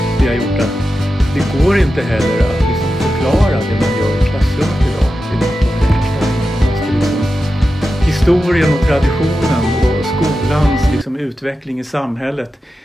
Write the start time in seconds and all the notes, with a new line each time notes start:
Already playing: A2 C4 E4 A4
0.00 A1 A3 C4 E4 B4
0.19 G1 G2 D3 G3 B3 D4 G4, kick, hi-hat pedal, open hi-hat
0.39 G3 B3 D4, hi-hat pedal, open hi-hat
0.50 G1
0.60 G2 D3 G3 B3 D4, snare, clap, hi-hat pedal, open hi-hat
0.79 G1 G3 B3 D4, hi-hat pedal, open hi-hat
0.99 G1 D3 G3 B3 D4, hi-hat pedal, open hi-hat
1.20 F#1 G3 B3 D4, kick, clap, hi-hat pedal, open hi-hat
1.39 G1 G2 D3 G3 B3 D4, snare, clap, hi-hat pedal, open hi-hat
1.59 G1 G3 B3 D4 G4, kick, hi-hat pedal, open hi-hat
1.79 E1 E3 G3 B3 E4, kick, hi-hat pedal, open hi-hat
1.99 G3 B3 E4, hi-hat pedal, open hi-hat
2.10 E1
2.19 E3 G3 B3 E4 B4, snare, clap, hi-hat pedal, open hi-hat
2.40 E1 G3 B3 D4 E4, kick, hi-hat pedal, open hi-hat
2.50 E4
2.59 E1 E3 G3 B3 E4 A4, kick, hi-hat pedal, open hi-hat
2.80 F#1 G3 B3 E4, clap, hi-hat pedal, open hi-hat
3.00 E1 E3 G3 B3 E4 A4, snare, clap, hi-hat pedal, open hi-hat
3.20 E1 G3 B3 E4 G4, hi-hat pedal, open hi-hat
3.40 G1 G2 D3 G3 B3 D4 G4, kick, hi-hat pedal, open hi-hat
3.60 G3 B3 D4, hi-hat pedal, open hi-hat
3.70 G1
3.81 G2 D3 G3 B3 D4 B4, snare, clap, hi-hat pedal, open hi-hat
4.01 G1 G3 B3 D4, hi-hat pedal, open hi-hat
4.20 G1 D3 G3 B3 D4, kick, hi-hat pedal, open hi-hat
4.40 F#1 G3 B3 D4, kick, clap, hi-hat pedal, open hi-hat
4.61 G1 G2 D3 G3 B3 D4, snare, clap, hi-hat pedal, open hi-hat
4.80 G1 G3 B3 D4 G4, kick, hi-hat pedal, open hi-hat
5.01 A1 A2 E3 A3 C4 E4 B4, kick, hi-hat pedal, open hi-hat
5.21 A3 C4 E4 B4, hi-hat pedal, open hi-hat
5.32 A1
5.41 A2 E3 A3 C4 E4 B4, snare, clap, hi-hat pedal, open hi-hat
5.61 A1 A3 C4 E4 B4, kick, hi-hat pedal, open hi-hat
5.81 A1 A3 C4 E4 A4 B4, kick, hi-hat pedal, open hi-hat
6.01 G1 A3 C4 E4 B4, clap, hi-hat pedal, open hi-hat
6.21 A1 A2 E3 A3 C4 E4 A4 B4, snare, clap, hi-hat pedal, open hi-hat
6.41 A1 A3 C4 E4 B4, hi-hat pedal, open hi-hat
6.61 G1 G2 D3 G3 B3 D4 G4, kick, hi-hat pedal, open hi-hat
6.81 G3 B3 D4, hi-hat pedal, open hi-hat
6.92 G1
7.01 G2 D3 G3 B3 D4, snare, clap, hi-hat pedal, open hi-hat
7.21 G1 G3 B3 D4, hi-hat pedal, open hi-hat
7.41 G1 D3 G3 B3 D4, hi-hat pedal, open hi-hat
7.61 F#1 G3 B3 D4, kick, clap, hi-hat pedal, open hi-hat
7.81 G1 G2 D3 G3 B3 D4, snare, clap, hi-hat pedal, open hi-hat
8.01 G1 G3 B3 D4 G4, kick, hi-hat pedal, open hi-hat
8.21 E1 E3 G3 B3 E4, kick, hi-hat pedal, open hi-hat
8.41 G3 B3 E4, hi-hat pedal, open hi-hat
8.52 E1
8.61 E3 G3 B3 E4 B4, snare, clap, hi-hat pedal, open hi-hat
8.81 E1 G3 B3 E4, kick, hi-hat pedal, open hi-hat
9.01 E1 E3 G3 B3 E4 A4, kick, hi-hat pedal, open hi-hat
9.22 F#1 G3 B3 E4, clap, hi-hat pedal, open hi-hat
9.41 E1 E3 G3 B3 E4 A4, snare, clap, hi-hat pedal, open hi-hat
9.62 E1 G3 B3 E4 G4, hi-hat pedal, open hi-hat
9.82 G1 G2 D3 G3 B3 D4 B4, kick, hi-hat pedal, open hi-hat
10.02 G3 B3 D4 A4, hi-hat pedal, open hi-hat
10.13 G1
10.22 G2 D3 G3 B3 D4, snare, clap, hi-hat pedal, open hi-hat
10.42 G1 G3 B3 D4, hi-hat pedal, open hi-hat
10.62 G1 D3 G3 B3 D4 G4 G5, kick, hi-hat pedal, open hi-hat
10.83 F#1 G3 B3 D4 D5, kick, clap, hi-hat pedal, open hi-hat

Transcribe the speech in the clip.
det jag gjort att det går inte heller att liksom förklara det man gör i klassrummet idag genom att bara läsa Steiner. Man måste liksom historien och traditionen och skolans liksom utveckling i samhället